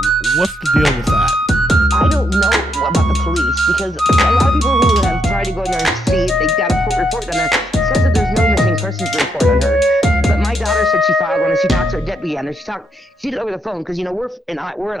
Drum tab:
HH |x-----o-----x-----x-----x-----x-----x-----x-----|x-----x-----x-----x--x--x-----x-----x-----x-----|x-----o-----x-----x-x-x-x-----x-----x-----x-x-x-|x-----x-----x-----x-x-x-x-----x-----x-----x-----|
CP |------------------------x-----------------------|------------------------x-----------------------|------------------------x-----------------------|------------------------x-----------------------|
SD |------------------------------------------------|------------------------------------------------|------------------------------------------------|------------------------------------------------|
BD |------------------------------------------------|------------------------------------------------|------------------------------------------------|------------------------------------------------|

HH |x-----x-----x--x--o-----x-----x-----x-----x-----|x-----x-----x-----x-x-x-x-----x-----x-----x-----|x-----x-----x--x--o-----------------------------|------------------------------------------------|
CP |------------------------x-----------------------|------------------------x-----------------------|------------------------------------------------|------------------------------------------------|
SD |------------------------------------------------|------------------------------------------------|------------------------------------------------|o-----------------------------------------------|
BD |------------------------------------------------|------------------------------------------------|------------------------------------------------|o-----------------------------------------------|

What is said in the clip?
What's the deal with that? I don't know about the police because a lot of people who have tried to go in there and see if they got a po- report down there says that there's no missing persons report on her. But my daughter said she filed one and she talked to a deputy on there. She talked, she did it over the phone because you know we're in we're in